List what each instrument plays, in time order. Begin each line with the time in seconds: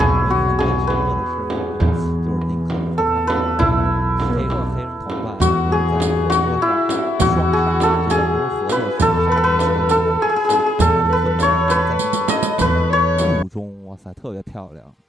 Already playing: double bass E2, santur F#4 B4 C#5
0.00 fretless electric bass B1, santur G#4, tombak dum, frame drum
0.30 santur F#4
0.59 santur G#4, tombak tek, frame drum
0.87 santur B4, tombak tek, frame drum
1.50 tombak tek, frame drum
1.79 double bass E2, fretless electric bass E2, frame drum, tombak dum
2.41 tombak tek
2.70 tombak tek, frame drum
2.98 santur A4
3.27 santur B4, tombak tek, frame drum
3.59 fretless electric bass B1, santur E4, frame drum, tombak dum
4.20 tombak tek, frame drum
4.50 tombak tek, frame drum
5.10 tombak tek, frame drum
5.40 fretless electric bass E2, kamancheh F#4, santur F#4, riq, frame drum, tombak dum
5.72 kamancheh G#4, santur G#4
6.00 riq, tombak tek, frame drum
6.30 santur F#4, kamancheh F#4, riq, tombak tek, frame drum
6.62 kamancheh E4, santur E4
6.89 riq, tombak tek, frame drum
7.19 fretless electric bass E2, kamancheh F#4, santur F#4, riq, frame drum, tombak dum
7.53 santur G#4
7.80 santur A4, riq, tombak tek, frame drum
8.10 santur G#4, kamancheh G#4, riq, tombak tek, frame drum
8.69 kamancheh B4, santur B4, riq, tombak tek, frame drum
9.00 fretless electric bass E2, kamancheh A4, santur A4, riq, tombak dum, frame drum
9.30 kamancheh B4, santur B4
9.37 santur A4
9.43 kamancheh B4, santur B4
9.59 riq, tombak tek, frame drum
9.89 santur A4, kamancheh A4, riq, tombak tek, frame drum
10.21 kamancheh G#4, santur G#4
10.29 santur G#4
10.36 santur G#4
10.45 santur G#4
10.49 riq, tombak tek, frame drum
10.53 santur G#4
10.59 santur G#4
10.66 santur G#4
10.79 fretless electric bass E2, kamancheh A4, santur A4, riq, frame drum, tombak dum
11.10 kamancheh B4, santur B4
11.39 kamancheh C#5, santur C#5, riq, tombak tek, frame drum
11.68 kamancheh B4, santur B4, riq, tombak tek, frame drum
11.99 riq, tombak ka
12.13 riq
12.28 kamancheh D#5, santur D#5, riq, tombak tek, frame drum
12.43 riq
12.58 fretless electric bass E2, kamancheh B4, santur B4, riq, frame drum, tombak dum
12.90 kamancheh C#5, santur C#5
13.18 riq, tombak tek, frame drum